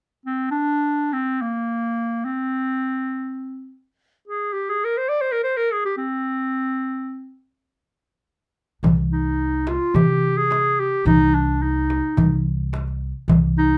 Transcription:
0.26 0.50 C4 medium
0.51 1.15 D4 medium
1.13 1.43 C4 medium
1.42 2.26 A#3 medium
2.25 3.74 C4 medium
4.28 4.55 G#4 medium
4.53 4.71 G4 medium
4.70 4.86 G#4 medium
4.84 4.99 A#4 medium
4.98 5.11 C5 medium
5.09 5.23 D5 medium
5.21 5.33 C5 medium
5.32 5.43 A#4 medium
5.44 5.58 C5 medium
5.57 5.73 A#4 medium
5.72 5.84 G#4 medium
5.85 5.96 G4 medium
5.98 7.37 C4 medium
8.83 9.77 C2 medium
8.83 frame drum medium
8.83 darbuka dum medium
9.12 9.70 D#4 medium
9.12 darbuka ka soft
9.67 9.97 F4 medium
9.67 darbuka tek medium
9.67 frame drum medium
9.94 10.88 C3 medium
9.94 10.39 G4 medium
9.94 frame drum medium
9.94 darbuka dum medium
10.38 10.82 G#4 medium
10.51 darbuka tek medium
10.51 frame drum medium
10.67 darbuka ka soft
10.80 11.06 G4 medium
11.05 11.99 C2 medium
11.05 11.36 D#4 medium
11.05 frame drum medium
11.05 darbuka dum medium
11.35 11.64 D4 medium
11.35 darbuka ka soft
11.62 12.46 D#4 medium
11.90 frame drum medium
12.17 13.11 C2 medium
12.17 frame drum medium
12.17 darbuka dum medium
12.73 darbuka tek medium
12.73 frame drum soft
12.88 darbuka ka soft
13.28 13.78 C2 medium
13.28 frame drum medium
13.28 darbuka dum medium
13.57 13.78 D#4 medium
13.57 darbuka ka soft

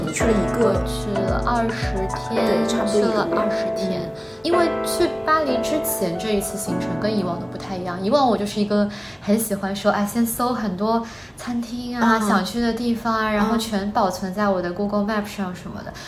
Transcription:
0.00 0.20 B2 loud
0.00 0.20 A3 loud
0.00 0.21 E4 loud
0.00 0.21 C#5 loud
0.00 1.83 D5 loud
0.00 0.28 E5 medium
0.07 high agogo medium
0.07 shaker soft
0.20 0.96 B2 loud
0.20 0.96 A3 loud
0.20 0.96 E4 loud
0.20 0.96 C#5 loud
0.20 0.27 D#5 loud
0.20 kick loud
0.20 shaker medium
0.28 1.00 E5 loud
0.35 shaker soft
0.48 shaker medium
0.61 cross-stick medium
0.61 shaker medium
0.74 kick medium
0.74 shaker medium
0.89 shaker soft
1.01 shaker medium
1.15 2.01 B2 medium
1.15 2.02 A3 medium
1.15 2.02 E4 medium
1.15 1.56 C#5 medium
1.15 1.56 E5 loud
1.15 cross-stick medium
1.15 shaker medium
1.28 kick loud
1.28 shaker medium
1.42 shaker soft
1.55 shaker medium
1.69 cross-stick loud
1.69 shaker medium
1.82 1.96 D5 medium
1.82 1.96 F#5 medium
1.82 kick medium
1.82 shaker medium
1.96 2.09 F#5 medium
1.96 2.09 A5 medium
1.96 shaker medium
2.09 2.23 B5 medium
2.09 shaker medium
2.24 2.50 F#5 medium
2.24 2.49 A5 medium
2.24 shaker soft
2.36 2.69 A3 loud
2.36 2.69 E4 loud
2.36 2.69 G4 loud
2.36 2.69 B4 loud
2.36 2.69 C5 loud
2.36 2.69 D5 loud
2.77 3.20 A3 medium
2.77 3.20 E4 medium
2.77 3.20 G4 medium
2.77 3.21 B4 medium
2.77 3.21 C5 medium
2.77 3.21 E5 medium
3.31 4.18 A3 medium
3.31 4.18 E4 medium
3.31 4.18 G4 medium
3.31 4.18 B4 medium
3.31 4.18 C5 medium
3.31 3.38 D5 medium
3.39 4.21 E5 medium
4.52 5.28 A3 loud
4.52 5.28 E4 loud
4.52 5.29 G4 loud
4.52 5.29 B4 loud
4.52 5.29 C5 loud
4.52 5.29 E5 loud
5.47 6.34 A3 medium
5.47 6.34 E4 medium
5.47 6.34 G4 medium
5.47 6.34 B4 medium
5.47 6.34 C5 medium
5.47 5.54 D5 medium
5.55 6.38 E5 medium
5.88 6.13 A5 medium
6.15 6.40 F#5 medium
6.42 6.67 E5 medium
6.66 11.38 B2 medium
6.66 11.39 A3 medium
6.66 11.40 D4 medium
6.66 11.42 E4 medium
6.72 11.43 C#5 medium

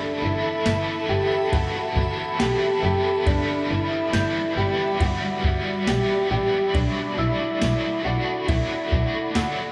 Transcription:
0.00 0.22 G2 medium
0.00 0.22 D3 loud
0.00 0.22 E3 medium
0.00 0.23 A3 loud
0.00 0.22 B3 loud
0.00 0.22 D4 medium
0.00 0.20 E4 loud
0.00 3.23 A4 medium
0.00 6.71 E5 medium
0.00 3.23 A5 medium
0.00 6.71 B5 medium
0.21 0.30 G1 loud
0.21 0.64 E3 soft
0.21 0.65 A3 soft
0.21 0.66 B3 medium
0.21 0.65 E4 medium
0.21 1.09 E4 medium
0.65 0.74 G1 loud
0.65 1.09 E3 medium
0.65 1.09 A3 medium
0.65 1.09 B3 medium
0.65 1.08 E4 medium
0.65 snare loud
0.65 ride medium
0.65 tambourine medium
1.09 1.17 G1 loud
1.09 1.52 E3 medium
1.09 1.52 A3 medium
1.09 1.53 B3 medium
1.09 1.52 E4 medium
1.09 1.52 G4 medium
1.52 1.61 G1 loud
1.52 1.96 G2 loud
1.52 1.96 D3 medium
1.52 1.96 E3 medium
1.52 1.97 A3 medium
1.52 1.95 B3 loud
1.52 1.94 E4 loud
1.52 2.39 F#4 medium
1.52 kick medium
1.52 ride medium
1.95 2.04 G1 loud
1.95 2.37 E3 soft
1.95 2.38 A3 medium
1.95 2.40 B3 medium
1.95 2.39 E4 medium
1.95 kick medium
2.38 2.48 B1 medium
2.38 2.82 E3 medium
2.38 2.83 A3 medium
2.38 2.82 B3 medium
2.38 2.81 E4 medium
2.38 2.82 G4 medium
2.38 snare loud
2.38 ride medium
2.38 tambourine medium
2.82 2.91 F#1 loud
2.82 3.26 E3 medium
2.82 3.27 A3 medium
2.82 3.26 B3 medium
2.82 3.26 E4 medium
2.82 3.27 G4 medium
3.26 3.35 G1 loud
3.26 3.70 G2 medium
3.26 3.70 D3 medium
3.26 3.70 E3 medium
3.26 3.70 G3 loud
3.26 6.71 G3 medium
3.26 3.69 B3 loud
3.26 3.70 D4 medium
3.26 3.68 E4 loud
3.26 6.71 D5 medium
3.26 kick loud
3.26 ride medium
3.69 3.78 G1 loud
3.69 4.12 E3 soft
3.69 4.13 G3 soft
3.69 4.14 B3 medium
3.69 4.13 E4 medium
3.69 4.57 E4 medium
4.13 4.21 G1 loud
4.13 4.57 E3 medium
4.13 4.57 G3 medium
4.13 4.56 B3 medium
4.13 4.55 E4 medium
4.13 6.51 G6 medium
4.13 snare loud
4.13 ride medium
4.13 tambourine medium
4.56 4.64 G1 loud
4.56 5.00 E3 medium
4.56 5.00 G3 medium
4.56 5.01 B3 medium
4.56 5.00 E4 medium
4.56 5.00 G4 medium
5.00 5.08 G1 loud
5.00 5.44 G2 medium
5.00 5.44 D3 medium
5.00 5.44 E3 medium
5.00 5.44 G3 loud
5.00 5.43 B3 loud
5.00 5.42 E4 medium
5.00 5.87 F#4 loud
5.00 kick loud
5.00 ride medium
5.43 5.52 G1 loud
5.43 5.85 E3 soft
5.43 5.87 G3 medium
5.43 5.88 B3 medium
5.43 5.87 E4 medium
5.43 kick medium
5.87 5.95 B1 medium
5.87 6.31 E3 medium
5.87 6.31 G3 medium
5.87 6.30 B3 medium
5.87 6.29 E4 medium
5.87 6.30 G4 medium
5.87 snare loud
5.87 ride medium
5.87 tambourine medium
6.30 6.39 A1 loud
6.30 6.74 E3 medium
6.30 6.75 G3 medium
6.30 6.75 B3 medium
6.30 6.74 E4 medium
6.30 6.74 G4 medium
6.74 6.82 B1 loud
6.74 7.17 B2 medium
6.74 7.18 F#3 loud
6.74 7.18 A3 medium
6.74 7.18 D4 medium
6.74 7.16 F#4 loud
6.74 9.71 A4 medium
6.74 9.71 D5 medium
6.74 9.71 F#5 medium
6.74 9.71 B5 medium
6.74 kick loud
6.74 ride medium
7.17 7.26 B1 medium
7.17 7.61 A3 soft
7.17 7.62 D4 soft
7.17 8.05 E4 medium
7.17 7.61 F#4 medium
7.17 9.55 E6 medium
7.61 7.70 B1 loud
7.61 8.05 F#3 medium
7.61 8.05 A3 medium
7.61 8.05 D4 medium
7.61 8.03 F#4 medium
7.61 snare loud
7.61 ride medium
7.61 tambourine medium
8.04 8.13 B1 medium
8.04 8.48 A3 soft
8.04 8.49 D4 medium
8.04 8.48 F#4 medium
8.48 8.56 B1 loud
8.48 8.92 B2 medium
8.48 8.92 F#3 medium
8.48 8.92 A3 medium
8.48 8.92 D4 loud
8.48 9.35 E4 medium
8.48 8.90 F#4 loud
8.48 kick loud
8.48 ride medium
8.91 9.00 B1 loud
8.91 9.35 A3 soft
8.91 9.36 D4 soft
8.91 9.35 F#4 medium
8.91 kick medium
9.34 9.43 D2 medium
9.34 9.71 F#3 medium
9.34 9.71 A3 medium
9.34 9.71 D4 medium
9.34 9.71 F#4 medium
9.34 snare loud
9.34 ride medium
9.34 tambourine medium

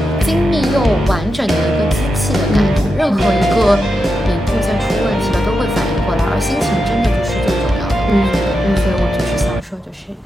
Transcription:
0.00 0.18 D#2 medium
0.00 0.19 D#3 medium
0.00 0.20 A#3 medium
0.00 0.20 D#4 loud
0.19 0.81 G1 loud
0.19 0.83 G2 medium
0.19 0.84 D3 loud
0.19 0.84 G3 loud
0.19 kick loud
0.19 closed hi-hat medium
0.63 snare loud
0.63 closed hi-hat medium
0.85 1.05 D2 loud
0.85 1.05 D3 loud
0.85 1.06 A3 loud
0.85 1.06 D4 loud
0.85 kick loud
1.06 1.26 G1 medium
1.06 1.23 G2 medium
1.06 1.23 D3 medium
1.06 kick medium
1.06 closed hi-hat medium
1.49 1.89 D#2 medium
1.49 1.91 D#3 medium
1.49 1.91 A#3 loud
1.49 1.91 D#4 loud
1.49 snare loud
1.49 closed hi-hat medium
1.91 2.52 G1 loud
1.91 2.55 G2 medium
1.91 2.54 D3 medium
1.91 2.55 G3 medium
1.91 kick loud
1.91 closed hi-hat medium
2.34 snare loud
2.34 closed hi-hat medium
2.55 2.75 D2 medium
2.55 2.76 D3 medium
2.55 2.77 A3 loud
2.55 2.77 D4 loud
2.55 kick loud
2.76 2.96 G1 medium
2.76 2.94 G2 medium
2.76 2.95 D3 medium
2.76 kick medium
2.76 closed hi-hat medium
3.00 3.05 G5 medium
3.19 3.62 A#1 medium
3.19 3.61 A#2 medium
3.19 3.62 F3 medium
3.19 3.62 A#3 medium
3.19 3.41 F5 medium
3.19 snare medium
3.41 3.64 F5 medium
3.41 snare medium
3.51 snare medium
3.61 3.78 G1 medium
3.61 4.70 G2 medium
3.61 3.82 D5 medium
3.61 kick loud
3.61 crash medium
3.82 4.00 G1 medium
3.82 4.27 A#3 medium
3.82 4.25 C5 medium
4.04 4.38 G1 medium
4.04 4.91 D4 medium
4.04 snare medium
4.04 closed hi-hat medium
4.25 4.69 A#3 medium
4.25 4.31 D5 medium
4.25 kick medium
4.47 4.64 G1 medium
4.47 5.55 G4 medium
4.47 4.79 D5 medium
4.47 kick medium
4.47 closed hi-hat medium
4.70 4.87 G1 medium
4.70 5.56 A#3 medium
4.79 5.13 C5 medium
4.90 5.07 G1 medium
4.90 5.76 D4 medium
4.90 snare loud
4.90 closed hi-hat medium
5.12 5.29 G1 medium
5.12 6.20 G3 medium
5.12 6.45 A#4 medium
5.33 5.50 G1 medium
5.33 6.42 G2 medium
5.33 kick loud
5.33 closed hi-hat medium
5.54 5.71 G1 medium
5.54 5.99 A#3 medium
5.74 5.91 G1 medium
5.74 6.61 D4 medium
5.74 snare medium
5.74 closed hi-hat medium
5.98 6.14 G1 medium
5.98 6.41 A#3 medium
5.98 kick medium
6.19 6.52 G1 medium
6.19 7.05 G4 medium
6.19 kick loud
6.19 closed hi-hat medium
6.41 7.28 A#3 medium
6.41 6.61 G5 medium
6.61 6.78 D2 medium
6.61 7.50 D4 medium
6.61 6.82 F5 medium
6.61 snare medium
6.61 closed hi-hat medium
6.83 7.00 G1 medium
6.83 7.05 G3 medium
6.83 7.04 F5 medium
7.04 7.21 A#1 medium
7.04 8.12 A#2 medium
7.04 7.28 D5 medium
7.04 kick medium
7.04 closed hi-hat medium
7.27 7.43 A#1 medium
7.27 7.70 A#3 medium
7.27 7.71 C5 medium
7.48 7.81 A#1 medium
7.48 8.32 D4 medium
7.48 snare loud
7.48 closed hi-hat medium
7.69 8.13 A#3 medium
7.69 7.77 D5 medium
7.69 kick medium
7.90 8.07 A#1 medium
7.90 8.99 F4 medium
7.90 8.21 F5 medium
7.90 kick loud
7.90 closed hi-hat medium
8.11 8.28 A#1 medium
8.11 8.98 A#3 medium
8.24 8.54 C5 medium
8.33 8.50 A#1 medium
8.33 9.20 D4 medium
8.33 snare medium
8.33 closed hi-hat medium
8.54 8.71 A#1 medium
8.54 9.61 F3 medium
8.54 9.61 D5 medium
8.77 8.93 A#1 medium
8.77 9.61 A#2 medium
8.77 kick loud
8.77 closed hi-hat medium
8.98 9.15 A#1 medium
8.98 9.42 A#3 medium
8.98 kick medium
9.19 9.36 A#1 medium
9.19 9.61 D4 medium
9.19 snare loud
9.19 closed hi-hat medium
9.41 9.57 A#1 medium
9.41 9.61 A#3 medium
9.41 kick medium

